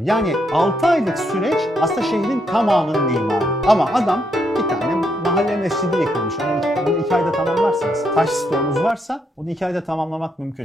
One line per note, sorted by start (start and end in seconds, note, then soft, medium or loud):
0.10 0.50 E3 medium
0.10 1.05 E4 soft
0.10 0.34 G4 medium
0.34 0.47 B4 medium
0.48 0.60 A4 medium
0.59 0.98 C3 medium
0.59 0.83 G4 medium
0.83 1.06 F#4 medium
1.07 1.45 D3 medium
1.07 1.19 E4 medium
1.18 1.31 F#4 medium
1.29 1.53 G4 medium
1.52 1.91 E3 medium
1.52 2.69 D#4 soft
1.52 1.75 A4 loud
1.76 1.89 G4 medium
1.90 2.00 F#4 medium
2.00 2.39 D#3 medium
2.00 2.23 E4 medium
2.23 2.46 F#4 medium
2.47 2.85 F#3 medium
2.47 2.59 F#4 medium
2.60 2.69 E4 medium
2.70 2.93 D#4 medium
2.94 3.31 E3 medium
2.94 3.63 E4 soft
2.94 3.15 G4 loud
3.16 3.28 B4 medium
3.30 3.40 A4 medium
3.40 3.77 C3 medium
3.40 3.63 G4 medium
3.63 3.86 F#4 loud
3.86 4.25 A2 medium
3.86 3.98 E4 medium
4.00 4.11 F#4 medium
4.09 4.32 G4 loud
4.33 4.71 G2 medium
4.33 4.80 E4 medium
4.33 4.56 A4 loud
4.56 4.68 G4 loud
4.69 4.81 F#4 medium
4.81 5.17 E2 medium
4.81 5.03 E4 loud
5.03 5.24 G4 loud
5.25 5.62 F#2 medium
5.25 5.37 G4 loud
5.37 5.47 F#4 medium
5.48 5.70 E4 medium
5.71 5.99 E2 medium
5.71 6.36 C#4 medium
5.71 5.92 G4 loud
5.93 6.05 B4 loud
6.06 6.34 E3 medium
6.06 6.14 A4 medium
6.15 6.38 G4 loud
6.40 6.68 F2 medium
6.40 6.62 D4 medium
6.40 6.62 F4 loud
6.63 6.75 D4 medium
6.76 7.04 F3 medium
6.76 6.86 F#4 medium
6.86 7.09 G#4 medium
7.10 7.39 F#2 medium
7.10 7.78 C#4 medium
7.10 7.33 A#4 loud
7.33 7.46 C#5 loud
7.46 7.74 F#3 medium
7.46 7.56 B4 medium
7.57 7.80 A#4 loud
7.81 8.10 B2 medium
7.81 8.49 D4 medium
7.81 8.04 A4 loud
8.05 8.17 G4 medium
8.16 8.45 D3 medium
8.16 8.27 A4 medium
8.27 8.51 B4 loud
8.52 8.82 E2 medium
8.52 8.90 C#4 soft
8.52 8.75 G4 medium
8.76 8.88 B4 medium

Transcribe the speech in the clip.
Yani 6 aylık süreç aslında şehrin tamamının imarı. Ama adam bir tane mahalle mescidi yıkılmış. Onu iki, onu iki ayda tamamlarsınız. Taş stoğunuz varsa onu iki ayda tamamlamak mümkün.